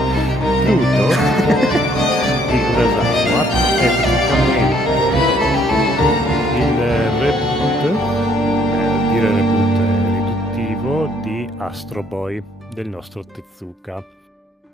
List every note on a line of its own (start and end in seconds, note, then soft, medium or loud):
0.00 0.31 C2 medium
0.00 0.29 C3 medium
0.00 0.31 C3 medium
0.00 1.13 D#4 medium
0.00 1.14 G4 medium
0.00 0.16 A#4 medium
0.00 0.14 A#5 medium
0.14 0.22 G3 medium
0.14 0.24 D#4 medium
0.14 0.27 A4 medium
0.14 0.28 A5 loud
0.28 0.34 G4 medium
0.28 0.33 G5 medium
0.40 1.10 C2 medium
0.40 1.09 C3 medium
0.40 1.07 C3 medium
0.40 0.49 G3 medium
0.40 0.49 D#4 medium
0.40 0.66 A#4 medium
0.40 0.66 A#5 loud
0.66 0.75 G3 medium
0.66 0.75 D#4 medium
0.66 0.72 C5 medium
0.66 0.80 C6 medium
0.79 0.94 D5 medium
0.79 0.85 D6 loud
0.92 1.01 G3 medium
0.92 1.00 D#4 medium
0.92 1.18 D#5 medium
0.92 1.18 D#6 loud
1.14 1.91 A3 medium
1.14 1.30 A3 medium
1.14 1.93 D4 medium
1.14 1.93 F#4 medium
1.18 1.27 D2 medium
1.18 1.26 D3 medium
1.18 1.42 D3 medium
1.18 1.31 D4 medium
1.18 1.46 A4 medium
1.18 1.27 A5 loud
1.31 1.44 F#3 medium
1.31 1.44 F#4 medium
1.43 1.53 D2 medium
1.43 1.52 D3 medium
1.43 1.68 D3 medium
1.43 1.57 A3 medium
1.43 1.57 D4 medium
1.43 1.57 A#4 medium
1.43 1.57 A#5 medium
1.57 1.71 F#3 medium
1.57 1.70 F#4 medium
1.57 1.70 C5 medium
1.57 1.70 C6 loud
1.70 1.79 D2 medium
1.70 1.78 D3 medium
1.70 1.94 D3 medium
1.70 1.83 A3 medium
1.70 1.83 D4 medium
1.70 1.78 D5 medium
1.70 1.97 D6 loud
1.83 1.96 F#3 medium
1.83 1.97 F#4 medium
1.92 2.04 C3 medium
1.92 2.70 A3 medium
1.92 2.08 A3 medium
1.92 2.71 D4 medium
1.92 2.71 F#4 medium
1.96 2.05 C2 medium
1.96 2.20 C3 medium
1.96 2.09 D4 medium
1.96 2.22 D#5 medium
1.96 2.22 D#6 loud
2.09 2.22 F#3 medium
2.09 2.22 C4 medium
2.22 2.31 C2 medium
2.22 2.30 C3 medium
2.22 2.46 C3 medium
2.22 2.35 A3 medium
2.22 2.35 D4 medium
2.22 2.31 D5 loud
2.22 2.48 D6 loud
2.34 2.48 F#3 medium
2.34 2.48 C4 medium
2.47 2.57 C2 medium
2.47 2.56 C3 medium
2.47 2.72 C3 medium
2.47 2.60 A3 medium
2.47 2.61 D4 medium
2.47 2.76 A4 loud
2.47 2.74 A5 loud
2.61 2.74 F#3 medium
2.61 2.75 C4 medium
2.72 2.82 A#1 medium
2.72 2.82 A#2 medium
2.72 2.98 A#2 medium
2.72 2.86 A#3 medium
2.72 3.49 D4 medium
2.72 2.87 D4 medium
2.72 3.50 G4 medium
2.72 3.02 A#4 medium
2.72 3.00 A#5 loud
2.86 3.00 G3 medium
2.86 3.01 A#3 medium
2.99 3.08 A#1 medium
2.99 3.09 A#2 medium
2.99 3.24 A#2 medium
2.99 3.13 A#3 medium
2.99 3.14 D4 medium
2.99 3.13 D5 loud
2.99 3.14 D6 loud
3.13 3.26 G3 medium
3.13 3.27 A#3 medium
3.13 3.25 D#5 loud
3.13 3.27 D#6 loud
3.26 3.34 A#1 medium
3.26 3.50 A#2 medium
3.26 3.35 A#2 medium
3.26 3.38 A#3 medium
3.26 3.39 D4 medium
3.26 3.34 F5 medium
3.26 3.53 F6 loud
3.39 3.53 G3 medium
3.39 3.53 A#3 medium
3.50 3.61 B1 medium
3.50 3.61 B2 medium
3.50 3.77 B2 medium
3.50 3.65 F3 medium
3.50 4.28 F4 medium
3.50 4.29 G4 medium
3.50 3.79 G5 loud
3.50 3.78 G6 loud
3.54 3.66 F4 medium
3.66 3.79 G3 medium
3.66 3.80 G4 medium
3.78 3.86 B1 medium
3.78 3.87 B2 medium
3.78 4.03 B2 medium
3.78 3.93 F3 medium
3.78 3.93 F4 medium
3.78 4.06 F5 loud
3.78 4.05 F6 loud
3.92 4.05 G3 medium
3.92 4.06 G4 medium
4.04 4.13 B1 medium
4.04 4.13 B2 medium
4.04 4.30 B2 medium
4.04 4.18 F3 medium
4.04 4.19 F4 medium
4.04 4.33 D5 loud
4.04 4.31 D6 loud
4.18 4.32 G3 medium
4.18 4.32 G4 medium
4.29 4.40 C2 loud
4.29 4.40 C3 medium
4.29 4.56 C3 medium
4.29 4.44 D#3 medium
4.29 5.10 D#4 medium
4.29 4.45 D#4 medium
4.29 4.58 F4 loud
4.29 5.10 G4 medium
4.29 4.58 F5 loud
4.45 4.59 G3 medium
4.45 4.59 C4 medium
4.59 4.67 C2 medium
4.59 4.67 C3 medium
4.59 4.83 C3 medium
4.59 4.72 D#3 medium
4.59 4.72 D#4 medium
4.59 4.73 G4 medium
4.59 4.72 G5 medium
4.71 4.86 G3 medium
4.71 4.86 C4 medium
4.71 4.87 A4 loud
4.71 4.87 A5 loud
4.86 4.94 C2 medium
4.86 4.94 C3 medium
4.86 5.11 C3 medium
4.86 4.99 D#3 medium
4.86 4.99 D#4 medium
4.86 5.14 A#4 medium
4.86 5.13 A#5 loud
4.99 5.13 G3 medium
4.99 5.14 C4 medium
5.11 5.22 C#2 medium
5.11 5.21 C#3 medium
5.11 5.39 C#3 medium
5.11 5.26 A3 medium
5.11 5.95 E4 medium
5.11 5.26 E4 medium
5.11 5.96 G4 medium
5.11 5.39 B4 loud
5.11 5.41 B5 loud
5.27 5.41 G3 medium
5.27 5.41 C#4 medium
5.40 5.49 C#2 medium
5.40 5.67 C#3 medium
5.40 5.50 C#3 medium
5.40 5.56 A3 medium
5.40 5.55 E4 medium
5.40 5.56 A4 medium
5.40 5.48 A5 loud
5.54 5.70 G3 medium
5.54 5.69 C#4 medium
5.54 5.71 G4 medium
5.54 5.62 G5 medium
5.69 5.78 C#2 medium
5.69 5.77 C#3 medium
5.69 5.96 C#3 medium
5.69 5.83 A3 medium
5.69 5.83 E4 medium
5.69 6.00 A4 loud
5.69 5.98 A5 loud
5.84 5.99 G3 medium
5.84 6.00 C#4 medium
5.96 6.07 D2 medium
5.96 6.26 D3 medium
5.96 6.07 D3 medium
5.96 6.13 A#3 medium
5.96 6.88 D4 medium
5.96 6.13 D4 medium
5.96 6.88 G4 medium
5.96 6.27 A#4 medium
5.96 6.28 A#5 loud
6.13 6.29 G3 medium
6.13 6.28 A#3 medium
6.28 6.37 D2 medium
6.28 6.57 D3 medium
6.28 6.37 D3 medium
6.28 6.44 A#3 medium
6.28 6.44 D4 medium
6.28 6.59 F4 medium
6.28 6.59 F5 loud
6.43 6.60 G3 medium
6.43 6.59 A#3 medium
6.58 6.68 D2 medium
6.58 6.68 D3 medium
6.58 6.89 D3 medium
6.58 6.75 A#3 medium
6.58 6.74 D4 medium
6.58 6.68 G4 medium
6.58 6.92 G5 medium
6.75 6.92 G3 medium
6.75 6.91 A#3 medium
6.87 7.89 C4 medium
6.87 7.07 C4 medium
6.87 7.90 D4 medium
6.87 7.91 A4 medium
6.87 7.92 F#5 loud
6.92 7.00 D2 medium
6.92 7.00 D3 medium
6.92 7.22 D3 medium
6.92 7.07 F#3 medium
6.92 7.93 F#4 medium
7.08 7.25 A3 medium
7.08 7.25 D4 medium
7.25 7.33 D2 medium
7.25 7.33 D3 medium
7.25 7.56 D3 medium
7.25 7.42 F#3 medium
7.25 7.42 C4 medium
7.42 7.60 A3 medium
7.42 7.59 D4 medium
7.59 7.67 D2 medium
7.59 7.67 D3 medium
7.59 7.91 D3 medium
7.59 7.76 F#3 medium
7.59 7.76 C4 medium
7.76 7.95 A3 medium
7.76 7.93 D4 medium
7.94 11.12 G1 medium
7.94 11.12 G2 medium
7.94 11.13 G3 medium
7.94 11.13 A#3 medium
7.94 11.12 D4 medium
7.94 11.12 A#4 medium
7.94 11.12 G5 medium
8.02 11.20 A#3 medium
8.08 11.27 D4 medium
8.16 11.34 G4 medium
8.23 11.41 D5 medium